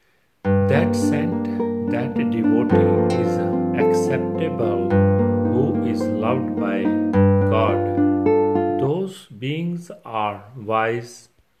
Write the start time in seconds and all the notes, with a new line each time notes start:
0.45 G2
0.74 A#3
1.02 D4
1.32 A#3
1.59 A#4
1.87 D4
2.15 A#3
2.44 D4
2.69 G2 F3 C4 F4 A4
2.97 A#3
3.10 C4
3.25 F4
3.53 C4
3.80 A4
4.07 F4
4.35 C4
4.63 F4
4.90 G2
5.19 A#3
5.45 D#4
5.74 A#3
6.00 C5
6.28 D#4
6.57 A#3
6.85 D#4
7.13 G2
7.41 D4
7.68 F4
7.97 D4
8.26 A4
8.55 F4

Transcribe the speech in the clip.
That saint, that devotee is acceptable who is loved by God. Those beings are wise